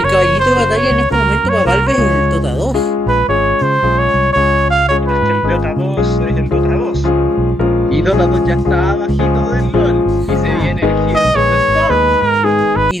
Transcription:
0.02 0.86 F#1 loud
0.02 0.47 A#3 medium
0.02 0.46 C#4 medium
0.02 0.46 F#4 medium
0.02 0.46 A#4 medium
0.02 0.39 C#5 loud
0.40 0.77 C5 loud
0.56 1.01 A#3 medium
0.56 1.00 C#4 medium
0.56 1.01 F#4 medium
0.56 1.01 A#4 medium
0.76 1.11 C#5 medium
0.90 1.06 C#2 medium
1.10 1.36 C#2 loud
1.10 1.55 A#3 medium
1.10 1.55 C#4 medium
1.10 1.55 F#4 medium
1.10 1.55 A#4 medium
1.10 1.51 A#4 loud
1.44 1.60 F#2 medium
1.49 1.66 C#5 loud
1.65 1.90 C2 medium
1.65 1.98 A#3 medium
1.65 1.97 C#4 medium
1.65 1.98 F#4 medium
1.65 1.98 A#4 medium
1.65 1.89 A#4 medium
1.87 2.40 C#5 medium
1.98 2.77 C#2 medium
1.98 2.61 G#3 medium
1.98 2.61 C#4 medium
1.98 2.61 F4 medium
1.98 2.61 G#4 medium
2.74 3.18 G#3 loud
2.74 3.17 C#4 medium
2.74 3.18 F4 medium
2.74 3.18 G#4 loud
3.06 3.22 A#1 loud
3.06 3.27 B4 medium
3.28 3.52 G#1 medium
3.28 3.72 G#3 medium
3.28 3.72 C#4 medium
3.28 3.72 F4 medium
3.28 3.72 G#4 medium
3.28 3.64 C#5 medium
3.62 3.77 C#3 loud
3.62 4.00 C5 medium
3.83 4.06 B1 medium
3.83 4.26 G#3 medium
3.83 4.26 C#4 medium
3.83 4.26 F4 medium
3.83 4.26 G#4 medium
3.98 4.32 C#5 loud
4.14 4.30 C2 medium
4.33 5.19 C#2 loud
4.33 4.79 G#3 medium
4.33 4.80 C#4 medium
4.33 4.80 F4 medium
4.33 4.80 G#4 medium
4.33 4.68 C#5 loud
4.70 4.88 F5 loud
4.89 5.34 G#3 medium
4.89 5.34 C#4 medium
4.89 5.34 F4 medium
4.89 5.33 G#4 medium
4.89 4.97 C#5 medium
5.07 5.58 B4 medium
5.22 5.38 G#2 loud
5.43 5.67 G#1 loud
5.43 5.87 G#3 medium
5.43 5.87 C#4 medium
5.43 5.52 D#4 medium
5.43 5.88 G#4 medium
5.51 5.91 F4 medium
5.77 5.92 C#3 medium
5.97 6.21 B1 loud
5.97 6.41 G#3 loud
5.97 6.41 C#4 medium
5.97 6.41 F4 medium
5.97 6.41 G#4 loud
6.30 6.46 C2 medium
6.51 6.75 C#2 medium
6.51 6.95 F3 medium
6.51 6.95 G#3 medium
6.51 6.95 C#4 medium
6.51 6.95 F4 medium
6.51 6.95 G#4 medium
6.94 7.26 C#2 medium
7.04 7.48 F3 loud
7.04 7.49 G#3 medium
7.04 7.49 C#4 medium
7.04 7.48 F4 medium
7.04 7.49 G#4 loud
7.37 7.53 B1 medium
7.59 7.83 A#1 medium
7.59 8.03 F3 medium
7.59 8.03 G#3 medium
7.59 8.03 C#4 medium
7.59 8.03 F4 medium
7.59 8.03 A#4 medium
7.91 8.07 G#1 medium
8.13 8.37 B1 medium
8.13 8.56 F3 loud
8.13 8.56 G#3 medium
8.13 8.56 C#4 medium
8.13 8.21 E4 medium
8.13 8.56 G#4 loud
8.20 8.60 F4 medium
8.45 8.61 C2 medium
8.65 8.90 C#2 medium
8.65 9.10 F3 medium
8.65 9.09 G#3 medium
8.65 9.09 C#4 medium
8.65 9.10 F4 medium
8.65 9.09 G#4 medium
9.09 9.41 C#2 loud
9.19 9.63 F3 loud
9.19 9.63 G#3 medium
9.19 9.63 C#4 medium
9.19 9.63 F4 medium
9.19 9.63 G#4 loud
9.52 9.68 B1 loud
9.73 9.98 A#1 loud
9.73 10.18 F3 loud
9.73 10.17 G#3 medium
9.73 10.18 C#4 medium
9.73 10.18 F4 medium
9.73 10.18 G#4 loud
10.06 10.22 G#1 medium
10.28 10.52 F#1 loud
10.28 10.72 F3 medium
10.28 10.72 G#3 medium
10.28 10.72 C#4 medium
10.28 10.72 F4 medium
10.28 10.72 G#4 loud
10.60 10.76 G1 medium
10.82 11.13 G#1 loud
10.82 11.26 D#3 loud
10.82 11.26 G#3 loud
10.82 11.25 B3 loud
10.82 11.25 D#4 loud
10.82 11.26 G#4 loud
11.15 11.37 D#5 loud
11.25 11.33 B1 loud
11.35 11.59 A#1 loud
11.35 11.79 D#3 medium
11.35 11.79 G#3 medium
11.35 11.79 B3 medium
11.35 11.79 D#4 medium
11.35 11.79 G#4 medium
11.35 11.91 C#5 loud
11.68 11.84 G#1 medium
11.89 12.14 D#2 loud
11.89 12.33 D#3 medium
11.89 12.33 G#3 medium
11.89 12.33 B3 medium
11.89 12.33 D#4 medium
11.89 12.33 G#4 medium
11.89 12.23 B4 medium
12.22 12.62 G#2 loud
12.22 12.46 A#4 medium
12.44 12.87 D#3 medium
12.44 12.87 G#3 medium
12.44 12.87 B3 medium
12.44 12.87 D#4 medium
12.44 12.78 G#4 medium
12.44 12.87 G#4 medium
12.76 12.91 G#1 medium
12.76 12.91 B4 loud

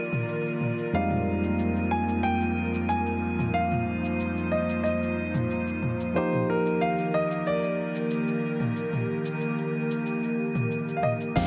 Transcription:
0.00 0.89 D#3 medium
0.00 0.89 F3 medium
0.00 0.89 A#3 medium
0.00 0.90 A#3 medium
0.00 0.90 D4 medium
0.00 0.90 D#4 medium
0.00 6.11 F4 medium
0.00 0.91 G4 medium
0.00 3.50 A#4 medium
0.00 0.89 D5 medium
0.00 11.38 D#7 medium
0.13 mid tom medium
0.13 cabasa medium
0.29 cabasa medium
0.46 cabasa soft
0.61 mid tom soft
0.78 cabasa medium
0.93 6.11 F2 medium
0.93 6.11 F3 medium
0.93 6.13 G3 medium
0.93 6.12 G#3 medium
0.93 6.11 A#3 medium
0.93 6.12 A#3 medium
0.93 6.12 C4 medium
0.93 6.11 D#4 medium
0.93 6.13 D#4 medium
0.93 1.95 F5 medium
0.93 cabasa soft
1.11 mid tom medium
1.11 cabasa soft
1.43 cabasa medium
1.59 cabasa soft
1.76 cabasa soft
1.91 2.25 G#5 medium
2.09 cabasa medium
2.23 2.85 G5 loud
2.23 cabasa soft
2.41 cabasa soft
2.74 cabasa medium
2.89 3.56 G#5 medium
2.89 cabasa soft
3.06 cabasa soft
3.39 mid tom medium
3.39 cabasa medium
3.54 6.12 C5 medium
3.54 4.48 F5 medium
3.54 cabasa soft
3.72 mid tom medium
3.72 cabasa soft
4.05 cabasa medium
4.20 cabasa soft
4.37 cabasa soft
4.52 4.82 D#5 medium
4.69 cabasa medium
4.84 5.78 D#5 medium
4.84 cabasa soft
5.03 cabasa soft
5.34 mid tom medium
5.34 cabasa medium
5.50 cabasa soft
5.67 cabasa soft
5.83 mid tom medium
6.00 cabasa medium
6.14 11.33 D#3 medium
6.14 11.33 F3 medium
6.14 11.33 A#3 medium
6.14 11.34 D#4 medium
6.14 11.33 G4 medium
6.14 11.35 G4 medium
6.14 11.33 A#4 medium
6.14 6.46 C5 medium
6.14 cabasa soft
6.33 mid tom medium
6.33 cabasa soft
6.50 6.82 A#4 medium
6.66 cabasa medium
6.81 7.11 F5 medium
6.81 cabasa soft
6.98 cabasa soft
7.14 7.47 D#5 medium
7.31 cabasa medium
7.46 10.68 D5 medium
7.46 cabasa soft
7.63 cabasa soft
7.95 cabasa medium
8.11 cabasa soft
8.28 cabasa soft
8.60 mid tom medium
8.60 cabasa medium
8.76 cabasa soft
8.93 mid tom medium
8.93 cabasa soft
9.26 cabasa medium
9.41 cabasa soft
9.58 cabasa soft
9.91 cabasa medium
10.06 cabasa soft
10.23 cabasa soft
10.55 mid tom medium
10.55 cabasa medium
10.71 cabasa soft
10.88 cabasa soft
10.97 11.04 F5 medium
11.03 11.11 D#5 medium
11.03 mid tom medium
11.21 cabasa medium
11.36 11.47 F2 loud
11.36 11.47 D#3 medium
11.36 11.47 G#3 medium
11.36 11.47 A#3 medium
11.36 11.47 C4 medium
11.36 11.47 D#4 medium
11.36 11.47 G4 medium
11.36 11.47 A#4 medium
11.36 11.47 F5 medium
11.36 kick loud
11.36 closed hi-hat soft
11.36 downlifter medium
11.36 cabasa soft

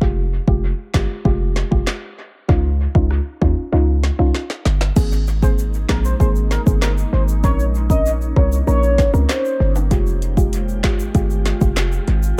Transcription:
0.01 0.40 F1 loud
0.01 0.22 G#3 loud
0.01 0.22 F4 medium
0.01 0.22 G4 loud
0.01 kick loud
0.48 0.73 F1 loud
0.48 0.68 G#3 medium
0.48 0.69 F4 medium
0.48 0.69 G4 medium
0.48 kick medium
0.94 1.07 G1 medium
0.94 1.15 G#3 medium
0.94 1.15 F4 medium
0.94 1.15 G4 medium
0.94 kick medium
0.94 snare loud
0.94 clap medium
1.25 1.63 F1 loud
1.25 1.68 G#3 medium
1.25 1.68 F4 medium
1.25 1.68 G4 loud
1.25 kick medium
1.56 snare medium
1.71 1.84 F1 medium
1.71 1.92 G#3 medium
1.71 1.92 F4 medium
1.71 1.92 G4 medium
1.71 kick loud
1.87 snare loud
1.87 clap medium
2.48 2.87 C#2 loud
2.48 2.69 C#4 loud
2.48 2.69 D#4 medium
2.48 2.70 F4 loud
2.48 kick loud
2.95 3.21 C#2 loud
2.95 3.16 C#4 medium
2.95 3.16 D#4 medium
2.95 3.16 F4 medium
2.95 kick medium
3.11 cross-stick medium
3.41 3.54 D#2 loud
3.41 3.62 C#4 medium
3.41 3.62 D#4 medium
3.41 3.62 F4 medium
3.41 kick medium
3.72 4.11 C#2 medium
3.72 4.15 C#4 medium
3.72 4.15 D#4 medium
3.72 4.15 F4 loud
4.03 snare medium
4.19 4.32 C2 medium
4.19 4.40 C#4 medium
4.19 4.40 D#4 medium
4.19 4.40 F4 medium
4.35 snare medium
4.50 snare medium
4.65 4.91 G1 medium
4.65 snare medium
4.81 snare medium
4.96 5.85 G#1 loud
4.96 7.41 G#3 medium
4.96 5.17 A#3 loud
4.96 7.41 A#3 medium
4.96 5.17 C4 medium
4.96 9.87 D#4 medium
4.96 5.17 G#4 loud
4.96 kick loud
4.96 crash medium
4.96 shaker medium
5.12 shaker medium
5.27 shaker medium
5.42 5.63 A#3 medium
5.42 5.63 C4 medium
5.42 5.64 G#4 medium
5.42 5.53 C5 medium
5.42 kick medium
5.42 shaker medium
5.59 shaker medium
5.74 shaker soft
5.89 6.15 A#1 medium
5.89 6.10 A#3 medium
5.89 6.10 C4 medium
5.89 6.10 G#4 medium
5.89 6.00 A#4 medium
5.89 kick medium
5.89 snare loud
5.89 clap medium
6.04 6.15 C5 medium
6.04 shaker medium
6.20 6.58 G#1 loud
6.20 6.62 A#3 loud
6.20 6.63 C4 medium
6.20 6.63 G#4 loud
6.20 6.30 C5 medium
6.20 kick medium
6.20 shaker medium
6.36 shaker soft
6.51 6.61 A#4 medium
6.51 snare medium
6.51 shaker soft
6.66 7.05 G1 medium
6.66 6.87 A#3 medium
6.66 6.87 C4 medium
6.66 6.87 G#4 medium
6.66 kick loud
6.66 shaker medium
6.82 6.92 A#4 medium
6.82 snare loud
6.82 clap loud
6.82 shaker medium
6.98 shaker soft
7.13 7.45 G#1 medium
7.13 7.23 C5 medium
7.28 shaker medium
7.43 8.33 A#1 loud
7.43 9.89 A#3 medium
7.43 7.64 C4 loud
7.43 9.89 C#4 medium
7.43 7.64 C#4 medium
7.43 7.65 A#4 loud
7.43 7.65 C#5 loud
7.43 kick loud
7.43 shaker medium
7.60 shaker medium
7.75 shaker medium
7.90 8.11 C4 medium
7.90 8.11 C#4 medium
7.90 8.11 A#4 medium
7.90 8.11 D#5 medium
7.90 kick medium
7.90 shaker medium
8.06 shaker medium
8.21 shaker soft
8.36 8.62 C2 loud
8.36 8.57 C4 medium
8.36 8.57 C#4 medium
8.36 8.57 A#4 medium
8.36 8.58 C#5 medium
8.36 kick medium
8.52 shaker medium
8.67 9.06 A#1 loud
8.67 9.10 A#3 medium
8.67 9.10 C#4 medium
8.67 9.10 A#4 loud
8.67 9.11 C#5 loud
8.67 shaker medium
8.83 shaker soft
8.98 kick medium
8.98 snare medium
8.98 high timbale medium
8.98 shaker soft
9.13 9.26 C#2 medium
9.13 9.34 C4 medium
9.13 9.34 C#4 medium
9.13 9.35 A#4 medium
9.13 shaker medium
9.29 9.73 C5 medium
9.29 snare loud
9.29 clap loud
9.29 shaker medium
9.45 shaker soft
9.60 9.93 G1 medium
9.76 high timbale medium
9.76 shaker medium
9.91 10.85 F1 loud
9.91 10.12 G#3 medium
9.91 12.36 G#3 medium
9.91 12.40 F4 medium
9.91 10.12 F4 medium
9.91 12.36 G4 medium
9.91 10.12 G4 loud
9.91 kick loud
9.91 closed hi-hat medium
9.91 shaker medium
10.07 shaker medium
10.22 closed hi-hat soft
10.22 shaker medium
10.37 10.58 G#3 medium
10.37 10.58 F4 medium
10.37 10.58 G4 medium
10.37 kick medium
10.37 shaker medium
10.53 closed hi-hat medium
10.53 shaker medium
10.69 shaker soft
10.83 11.09 G#1 medium
10.83 11.04 G#3 medium
10.83 11.05 F4 medium
10.83 11.05 G4 medium
10.83 kick medium
10.83 snare loud
10.83 clap medium
10.83 closed hi-hat medium
10.99 shaker medium
11.14 11.53 G1 loud
11.14 11.57 G#3 loud
11.14 11.57 F4 medium
11.14 11.58 G4 loud
11.14 kick medium
11.14 closed hi-hat medium
11.14 shaker medium
11.30 shaker medium
11.45 snare medium
11.45 closed hi-hat medium
11.45 shaker soft
11.61 11.99 F1 medium
11.61 11.82 G#3 medium
11.61 11.82 F4 medium
11.61 11.82 G4 medium
11.61 kick loud
11.61 shaker medium
11.76 snare loud
11.76 clap medium
11.76 closed hi-hat medium
11.76 shaker medium
11.92 shaker soft
12.08 12.33 G#1 medium
12.08 closed hi-hat soft
12.23 shaker medium

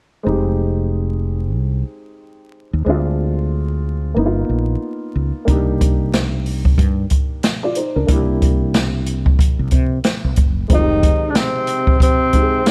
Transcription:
0.23 1.56 F1 medium
0.23 2.81 G#3 medium
0.23 2.82 C4 medium
0.23 2.83 D#4 medium
0.28 2.84 G4 medium
1.56 1.82 C2 medium
2.73 2.84 D#2 medium
2.85 4.13 D2 medium
2.85 4.14 G#3 medium
2.85 4.14 C4 medium
2.85 4.15 D4 medium
2.90 4.16 F4 medium
4.14 4.43 G1 medium
4.14 5.43 A#3 medium
4.14 5.45 B3 medium
4.14 5.45 D#4 medium
4.19 4.26 E4 medium
4.26 5.50 F4 medium
4.49 4.75 A#1 medium
5.15 5.31 C#2 medium
5.45 6.74 C2 medium
5.45 8.03 A#3 medium
5.45 7.39 D4 medium
5.45 7.40 D#4 medium
5.45 kick medium
5.45 closed hi-hat medium
5.50 7.41 G4 medium
5.81 kick medium
5.81 closed hi-hat medium
6.13 snare medium
6.13 closed hi-hat medium
6.46 open hi-hat soft
6.65 kick medium
6.78 7.04 G2 medium
6.78 kick medium
6.78 closed hi-hat medium
7.10 kick medium
7.10 closed hi-hat medium
7.43 snare medium
7.43 closed hi-hat medium
7.63 7.76 F4 soft
7.63 7.76 D5 medium
7.75 7.95 D#4 soft
7.75 7.94 C5 soft
7.75 closed hi-hat medium
7.96 8.06 C#2 medium
7.96 8.07 D4 soft
7.96 8.26 A#4 medium
8.07 9.35 C2 loud
8.07 10.65 A#3 medium
8.07 10.66 D4 medium
8.07 10.66 E4 medium
8.07 kick medium
8.07 closed hi-hat medium
8.12 10.67 G4 medium
8.42 kick medium
8.42 closed hi-hat medium
8.74 snare medium
8.74 closed hi-hat medium
9.06 closed hi-hat medium
9.26 kick medium
9.39 kick loud
9.39 closed hi-hat medium
9.59 9.69 C2 medium
9.71 9.98 C3 medium
9.71 kick medium
9.71 closed hi-hat medium
10.04 snare medium
10.04 closed hi-hat medium
10.24 10.38 C2 medium
10.36 10.63 F#1 medium
10.36 kick medium
10.36 closed hi-hat medium
10.68 11.11 F1 medium
10.68 11.29 D#3 medium
10.68 12.28 G#3 medium
10.68 12.29 C4 medium
10.68 12.30 D#4 medium
10.68 kick medium
10.68 closed hi-hat medium
10.73 11.32 D#4 medium
10.73 10.79 F4 medium
10.79 12.33 G4 medium
11.03 kick medium
11.03 closed hi-hat medium
11.28 11.37 D3 soft
11.28 11.39 D4 medium
11.35 11.99 C3 medium
11.35 12.01 C4 medium
11.35 snare loud
11.35 closed hi-hat medium
11.67 closed hi-hat medium
11.87 kick medium
12.00 12.67 C3 medium
12.00 12.70 C4 medium
12.00 kick loud
12.00 closed hi-hat medium
12.32 12.70 G#3 soft
12.32 12.70 C4 soft
12.32 12.70 D#4 soft
12.32 12.41 G4 soft
12.32 kick medium
12.32 closed hi-hat medium
12.42 12.70 G#4 soft
12.65 12.70 D#3 medium
12.65 snare loud
12.65 closed hi-hat medium

